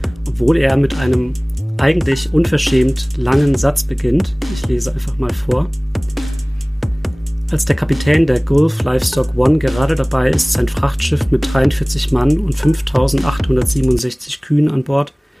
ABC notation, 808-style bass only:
X:1
M:4/4
L:1/16
Q:1/4=137
K:Alyd
V:1 name="808-style bass" clef=bass
A,,,6 A,,,3 E,, A,,,4 A,,2 | A,,,2 A,,,4 A,,,8 A,,,2 | G,,,6 G,,,4 G,,,6 | G,,,2 G,,,4 G,,,8 G,,,2 |
A,,,6 A,,,3 E,, A,,,4 A,,2 | A,,,2 A,,,4 A,,,8 A,,,2 | G,,,2 G,,,2 D,,2 G,,,4 G,,,6- | G,,,6 G,,,4 G,,,2 G,,,4 |]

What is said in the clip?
obwohl er mit einem eigentlich unverschämt langen Satz beginnt. Ich lese einfach mal vor. Als der Kapitän der Gulf Livestock One gerade dabei ist, sein Frachtschiff mit 43 Mann und 5867 Kühen an Bord